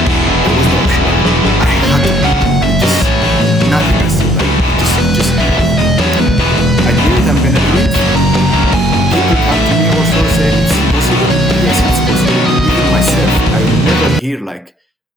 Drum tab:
CC |x---------------|x---------------|----------------|----------------|
HH |----------------|--o-o-o-o-o-o---|o-o-o-o-o-o-o-o-|o-o-o-o-o-o-o-o-|
SD |o---o-o-o---o-o-|----o-------o---|----o-------o---|----o-------o---|
BD |o-------o-------|o------oo-----o-|-------oo-----o-|-------oo------o|

CC |----------------|----------------|----------------|----------------|
HH |o-o-o-o-o-o-o-o-|o-o-o-o-o-o-o-o-|o-o-o-o-o-o-o-o-|o-o-o-o-o-o-o-o-|
SD |----o-------o---|----o-------o---|----o-------o---|----o-------o---|
BD |o------oo------o|o------oo-----o-|-------oo-----o-|-------oo------o|

CC |----------------|
HH |o-o-o-o-o-o-----|
SD |----o-------o-o-|
BD |o------oo-------|